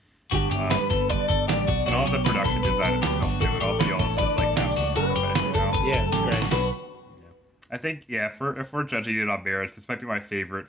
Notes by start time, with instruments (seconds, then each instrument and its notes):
0.31 fingered electric bass G1, steel-string acoustic guitar G2 D3 G3 B3 D4, clean electric guitar F#4 G4, kick, closed hi-hat
0.51 fingered electric bass G1, steel-string acoustic guitar G3 B3 D4, clean electric guitar G4, closed hi-hat
0.70 steel-string acoustic guitar G2 D3 G3 B3 D4, clean electric guitar B4, snare, closed hi-hat
0.90 fingered electric bass G1, steel-string acoustic guitar B3 D4, clean electric guitar A4, kick, snare, closed hi-hat
0.95 steel-string acoustic guitar G3
1.09 steel-string acoustic guitar D3 G3 B3, clean electric guitar B4 D5, kick, closed hi-hat
1.14 steel-string acoustic guitar D4
1.29 fingered electric bass G1, steel-string acoustic guitar B3 D4, clean electric guitar A4, kick, closed hi-hat
1.33 steel-string acoustic guitar G3
1.48 fingered electric bass A1, steel-string acoustic guitar G2 D3 G3 B3 D4, clean electric guitar G4 D5, snare, closed hi-hat
1.67 fingered electric bass B1, steel-string acoustic guitar F#3 B3 D4, clean electric guitar F#4, kick, closed hi-hat
1.86 fingered electric bass B1, steel-string acoustic guitar B2 F#3 B3 D4, clean electric guitar F#4 C#5, closed hi-hat
2.06 fingered electric bass B1, steel-string acoustic guitar F#3 B3 D4, clean electric guitar G4, closed hi-hat
2.25 steel-string acoustic guitar B2 F#3 B3 D4, clean electric guitar B4, snare, closed hi-hat
2.43 fingered electric bass B1, steel-string acoustic guitar B3 D4, clean electric guitar A4 B4, kick, closed hi-hat
2.48 steel-string acoustic guitar F#3
2.63 steel-string acoustic guitar B2 F#3 B3, clean electric guitar B4, kick, closed hi-hat
2.67 steel-string acoustic guitar D4
2.83 fingered electric bass B1, steel-string acoustic guitar F#3 B3 D4, clean electric guitar A4, closed hi-hat
3.02 fingered electric bass D2, steel-string acoustic guitar B2 F#3 B3 D4, clean electric guitar G4, snare, closed hi-hat
3.22 fingered electric bass G1, steel-string acoustic guitar F#3 B3 D4, clean electric guitar F#4, kick, open hi-hat
3.40 fingered electric bass A1, steel-string acoustic guitar A2 D3 E3 A3 D4, clean electric guitar F#4 A4, kick, closed hi-hat
3.60 fingered electric bass A1, steel-string acoustic guitar E3 A3 D4, clean electric guitar G4, closed hi-hat
3.79 steel-string acoustic guitar A2 D3 E3 A3 D4, clean electric guitar B4 C#5, snare, closed hi-hat
3.98 fingered electric bass A1, steel-string acoustic guitar E3 A3 D4, clean electric guitar A4, kick, snare, closed hi-hat
4.17 steel-string acoustic guitar D3 E3 A3 D4, clean electric guitar B4 D5, kick, closed hi-hat
4.38 fingered electric bass A1, steel-string acoustic guitar E3 A3 D4, clean electric guitar A4, kick, closed hi-hat
4.56 fingered electric bass B1, steel-string acoustic guitar A2 D3 E3 A3 D4, clean electric guitar G4 D5, snare, closed hi-hat
4.76 fingered electric bass C#2, steel-string acoustic guitar E3 A3, clean electric guitar F#4, open hi-hat
4.96 fingered electric bass F#1, steel-string acoustic guitar F#2 C#3 F#3 A3 C#4, clean electric guitar F#4 B4, closed hi-hat
5.16 fingered electric bass F#1, steel-string acoustic guitar F#3 A3 C#4, clean electric guitar G4, closed hi-hat
5.35 steel-string acoustic guitar F#2 C#3 F#3 A3 C#4, clean electric guitar B4, snare, closed hi-hat
5.54 fingered electric bass F#1, steel-string acoustic guitar F#3 A3 C#4, clean electric guitar A4, kick, closed hi-hat
5.73 steel-string acoustic guitar C#3 F#3 A3, clean electric guitar B4, kick, closed hi-hat
5.77 steel-string acoustic guitar C#4
5.93 fingered electric bass F#1, steel-string acoustic guitar F#3 A3 C#4, clean electric guitar A4, kick, closed hi-hat
6.12 fingered electric bass A1, steel-string acoustic guitar F#2 C#3 F#3 A3 C#4, clean electric guitar G4, snare, closed hi-hat
6.32 fingered electric bass A1, steel-string acoustic guitar F#3 A3 C#4, clean electric guitar F#4, snare, open hi-hat
6.42 snare
6.51 fingered electric bass B1, steel-string acoustic guitar B2 F#3 B3 D4, clean electric guitar F#4 B4, snare, open hi-hat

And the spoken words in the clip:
Um, and I love the production design of this film too. It all feels just like absolutely perfect, you know. yeah, it's great. Yeah. I think yeah, for if we're judging it on merits, this might be my favorite